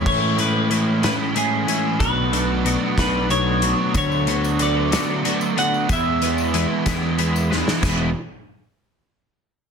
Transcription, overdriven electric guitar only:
\new Staff \with { instrumentName = "Overdriven electric guitar" } { \time 6/8 \key e \mixolydian \tempo 4. = 62 <a, e a cis' e'>8 <a, e a cis' e'>8 <a, e a cis' e'>8 <a, e a cis' e'>8 <a, e a cis' e'>8 <a, e a cis' e'>8 | <b, fis b d'>8 <b, fis b d'>8 <b, fis b d'>8 <b, fis b d'>8 <b, fis b d'>8 <b, fis b d'>8 | <d fis a d'>8 <d fis a d'>8 <d fis a d'>8 <d fis a d'>8 <d fis a d'>8 <d fis a d'>8 | <e gis b e'>8 <e gis b e'>8 <e gis b e'>8 <e gis b e'>8 <e gis b e'>8 <e gis b e'>8 |
<e gis b e'>8 r2 r8 | }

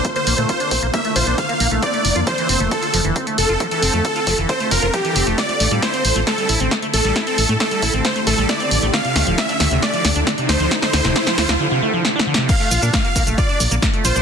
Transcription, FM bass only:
\new Staff \with { instrumentName = "FM bass" } { \clef bass \time 4/4 \key bes \lydian \tempo 4 = 135 r8 bes,,16 bes,16 r8 bes,,16 bes,,16 r8 bes,,16 bes,,16 r8 bes,,16 bes,,16 | r8 f,,16 f,16 r8 f,,16 f,,16 r8 f,,16 f,,16 r8 f,,16 f,,16 | r8 f,,16 f,16 r8 f,,16 f,,16 r8 f,,16 f,,16 r8 f,,16 f,,16 | r8 a,,16 a,16 r8 a,,16 a,,16 r8 a,,16 a,,16 r8 a,,16 a,,16 |
r8 a,,16 a,16 r8 a,,16 a,,16 r8 a,,16 a,,16 r8 a,,16 a,,16 | r8 d,16 d,,16 r8 d,16 d,16 r8 d,16 d,16 r8 d,16 d,16 | r8 d,16 d,,16 r8 d,16 d,16 r2 | r8 bes,,16 bes,16 r8 bes,,16 bes,,16 r8 bes,,16 bes,,16 r8 bes,,16 bes,,16 | }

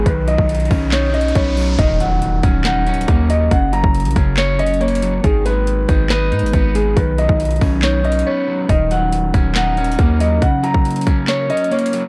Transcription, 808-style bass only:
\new Staff \with { instrumentName = "808-style bass" } { \clef bass \time 4/4 \key ees \minor \tempo 4 = 139 b,,8. b,,8. b,,4. b,,4 | ees,,4. ees,,4. ees,4 | ges,,8. ges,,8 bes,,16 ges,,2~ ges,,8 | aes,,4. aes,,4 aes,16 aes,,16 aes,,4 |
b,,8. b,,8. b,,4. r4 | ees,,4. ees,,4. ees,4 | r1 | }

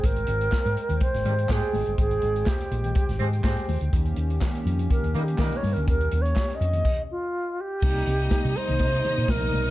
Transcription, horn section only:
\new Staff \with { instrumentName = "Horn section" } { \time 4/4 \key aes \major \tempo 4 = 123 r2 r8 <ees g c' g'>16 r16 <aes g' c'' g''>8. r16 | r2 r8 <aes c' g' c''>16 r16 <aes c' g' c''>8. r16 | r2 r8 <g bes ees' bes'>16 r16 <g bes ees' bes'>8. r16 | r1 |
r1 | }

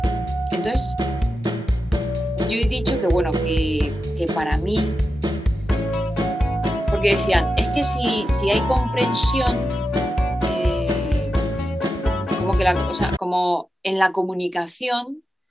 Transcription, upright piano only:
\new Staff \with { instrumentName = "Upright piano" } { \time 4/4 \key fis \phrygian \tempo 4 = 127 r1 | r1 | r1 | <a cis' e' cis''>8 r8 <a cis' e' cis''>8 <a cis' e' b'>8 <a cis' e' cis''>8 r8 <a cis' e' cis''>8 <ais cis' fis' cis''>8~ |
<ais cis' fis' cis''>8 r8 <ais cis' fis' e''>8 <ais cis' fis' cis''>8 <ais cis' fis' cis''>8 r8 <ais cis' fis' ais'>8 r8 | <b d' fis' d''>8 r8 <b d' fis' d''>8 <b d' fis' cis''>8 <b d' fis' cis''>8 r8 <b d' fis' d''>8 r8 | <a cis' e' cis''>8 r8 <a cis' e' cis''>8 <a cis' e' fis'>8 <a cis' e' cis''>8 r8 <a cis' e' cis''>8 r8 | }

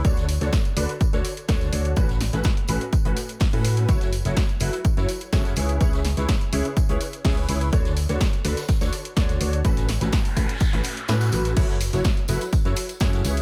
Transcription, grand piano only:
\new Staff \with { instrumentName = "Grand piano" } { \time 4/4 \key fis \minor \tempo 4 = 125 <d d' fis' a' cis''>8 r16 <d d' fis' a' cis''>16 r8 <d d' fis' a' b'>16 r8 <d d' fis' a' cis''>16 r8 <d d' fis' a' cis''>8 <d' fis' a' cis''>8 | <a, cis' fis' a' b'>8 r16 <a, cis' fis' a' b'>16 r8 <a, cis' fis' a' b'>16 r8 <a, cis' fis' a' b'>16 r8. <a, cis' fis' a' b'>8. | <fis e' fis' a' cis''>8 r16 <fis e' fis' a' cis''>16 r8 <fis e' fis' a' b'>16 r8 <fis e' fis' a' cis''>16 r8 <cis e' fis' a' cis''>8 <cis e' gis' b' cis''>8 | <cis e' gis' b' cis''>8 r16 <cis e' gis' b' cis''>16 r8 <cis e' gis' b' cis''>16 r8 <cis e' gis' b' cis''>16 r8 <cis e' gis' b' cis''>8 <e' gis' b' cis''>8 |
<d d' fis' a' cis''>8 r16 <d d' fis' a' cis''>16 r8 <d d' fis' a' b'>16 r8 <d d' fis' a' cis''>16 r8 <d d' fis' a' cis''>8 <d' fis' a' cis''>8 | <a, cis' fis' a' b'>8 r16 <a, cis' fis' a' b'>16 r8 <a, cis' fis' a' b'>16 r8 <a, cis' fis' a' b'>16 r8 <a, cis' fis' a' b'>8 <fis cis' fis' a' b'>8 | <fis e' fis' a' cis''>8 r16 <fis e' fis' a' cis''>16 r8 <fis e' fis' a' b'>16 r8 <fis e' fis' a' cis''>16 r8 <cis e' fis' a' cis''>8 <cis e' gis' b' cis''>8 | }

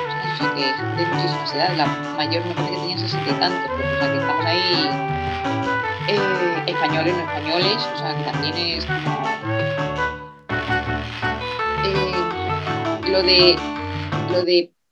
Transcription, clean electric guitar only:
\new Staff \with { instrumentName = "Clean electric guitar" } { \time 4/4 \key d \major \tempo 4 = 166 r4 <d' fis' a'>8 r4. <d' fis' b'>8 r8 | r4 <d' fis' a'>8 r4. <d' fis' b'>8 r8 | r4 <cis' e' a'>8 r4. <cis' e' a'>8 r8 | r4 <cis' e' g'>8 r4. <cis' e' b'>8 r8 |
r4 <b d' g'>8 r4. <b d' g'>8 r8 | r4 <b d' g'>8 r4. <b d' g'>8 r8 | r4 <a d' fis'>8 r4. <a d' fis'>8 r8 | r4 <a d' fis'>8 <a d' fis'>8 <a d' fis'>8 r8 <a d' fis'>8 r8 |
r4 <a d' fis'>8 r4. <a d' a'>8 r8 | r4 <a d' fis'>8 r4. <a d' fis'>8 r8 | }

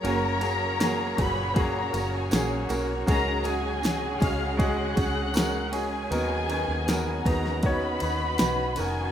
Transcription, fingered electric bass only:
\new Staff \with { instrumentName = "Fingered electric bass" } { \clef bass \time 4/4 \key fis \major \tempo 4 = 79 fis,,4. fis,,4 fis,,8 ais,,8 b,,8 | cis,4. cis,4 cis,4. | dis,8. dis,8. dis,4 dis,8 b,,8 eis,,8 | }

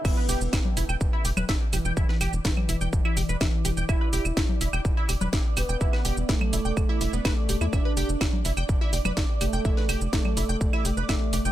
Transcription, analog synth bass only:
\new Staff \with { instrumentName = "Analog synth bass" } { \clef bass \time 4/4 \key e \phrygian \tempo 4 = 125 e,,16 r16 e,,16 e,,16 e,,16 r16 e,,16 e,,16 e,,16 r16 e,,16 e,,16 e,,16 r16 e,,16 e,,16 | e,,16 r16 e,,16 e,,16 e,,16 r16 e,,16 e,,16 e,,16 r16 e,,16 e,,16 e,,16 r16 e,,16 e,,16 | e,,16 r16 e,,16 e,,16 e,,16 r16 e,,16 e,,16 e,,16 r16 e,,16 e,,16 e,,16 r16 e,,16 e,,16 | e,,16 r16 e,,16 e,,16 e,,16 r16 e,,16 e,,16 e,,16 r16 e,,16 e,,16 e,,16 r16 e,,16 e,16 |
f,,16 r16 f,,16 f,,16 f,,16 r16 f,,16 f,,16 f,,16 r16 f,,16 f,,16 f,,16 r16 f,,16 f,,16 | f,,16 r16 f,,16 f,,16 f,,16 r16 f,,16 f,,16 f,,16 r16 f,,16 f,,16 f,,16 r16 f,,16 f,,16 | }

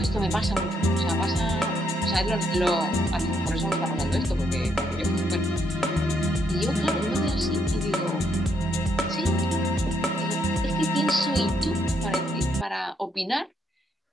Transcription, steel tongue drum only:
\new Staff \with { instrumentName = "Steel tongue drum" } { \clef bass \time 4/4 \key c \phrygian \tempo 4 = 114 r16 e8 g16 r8 g8 e'16 r16 e16 r8 e8 g16 | r16 e8 g16 r8 g8 e'16 r16 e16 e16 r16 e16 r16 c'16 | r16 f8 aes16 r8 g8 f'16 r16 ees16 r8 f8 g16 | r16 f8 aes16 r8 g8 f'16 r16 ees16 r8 f8 g16 |
r16 e8 g16 r8 g8 e'16 r16 e16 r8 e8 g16 | r16 e8 g16 r8 g8 e'16 r16 e16 r8 e8 g16 | }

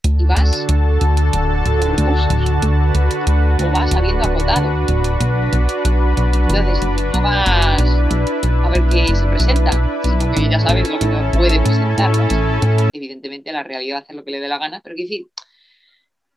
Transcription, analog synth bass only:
\new Staff \with { instrumentName = "Analog synth bass" } { \clef bass \time 4/4 \key d \major \tempo 4 = 93 d,8 d,8 d,8 d,8 d,,8 d,,8 d,8 d,,8 | d,8 d,8 d,8 d,8 d,,8 d,,8 d,8 d,,8 | b,,8 b,,8 b,,8 b,,8 fis,,8 fis,,8 b,,8 fis,,8 | b,,8 b,,8 b,,8 b,,8 fis,,8 b,,8 b,,8 b,,8 |
a,,8 a,,8 a,,8 a,,8 a,8 a,8 a,,8 a,8 | }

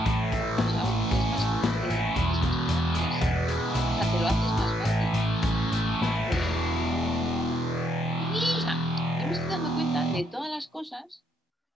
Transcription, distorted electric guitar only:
\new Staff \with { instrumentName = "Distorted electric guitar" } { \clef bass \time 4/4 \key e \major \tempo 4 = 104 a,8 e8 e8 a8 cis'8 a8 e'8 cis'8 | e,8 b,8 e8 gis8 b8 gis8 e'8 a,8 | a,8 e8 e8 a8 cis'8 a8 e'8 <e, b, e>8~ | <e, b, e>1~ |
<e, b, e>1 | }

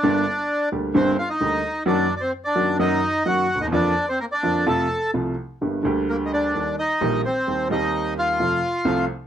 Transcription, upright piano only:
\new Staff \with { instrumentName = "Upright piano" } { \clef bass \time 4/4 \key f \mixolydian \tempo 4 = 130 <g,, g, d g bes g'>8 r4 <d, d g bes g'>8 <g,, g, d g bes g'>8 r8 <d, d g bes g'>8 r8 | <ges, ees ges bes ges'>8 r4 <ges, ees ges bes ges'>8 <ges, ees ges bes ges'>8 r8 <ges, ees ges bes ges'>8 r32 d,32 ees,32 e,32 | <f, d f bes f'>8 r4 <f, d f bes f'>8 <f, c f a f'>8 r8 <c, c f a f'>8 r8 | \key g \minor <g,, g, d g bes g'>8 <d, d g bes g'>4. <ees, ees g bes g'>8 r8 <bes,, bes, ees g bes g'>8 r8 |
<ees, ees g c' g'>8 <ees, ees g c' g'>4. <f, c f a f'>8 r8 <c, c f a f'>8 r8 | }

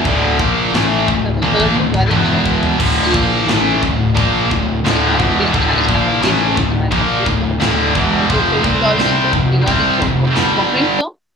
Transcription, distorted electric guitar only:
\new Staff \with { instrumentName = "Distorted electric guitar" } { \clef bass \time 4/4 \key d \minor \tempo 4 = 87 <d, a, d>8 <bes, f bes>8 <a, e a>8 <d, a,>8 <bes, f bes>8 <d, a,>8 <e, b, e>4 | <d, a, d>8 <bes, f bes>8 <a, e a>8 <d, a,>8 <bes, f bes>8 <d, a,>8 <d, a, d>8 <e, b, e>8 | <d, a, d>8 <bes, f bes>8 <a, e a>8 <d, a,>8 <bes, f bes>8 <d, a,>8 <d, a, d>8 <e, b, e>8 | <f, c f>8 <c g c'>8 <c g c'>8 <f, c>8 <c g c'>8 <f, c>8 <g, d g>4 | }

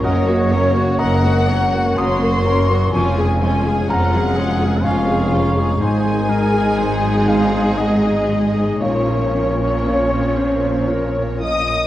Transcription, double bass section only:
\new Staff \with { instrumentName = "Double bass section" } { \clef bass \time 3/4 \key des \major \tempo 4 = 62 ges,,4 ges,,4 ges,,4 | f,,4 f,,4 f,,4 | aes,,2. | bes,,2. | }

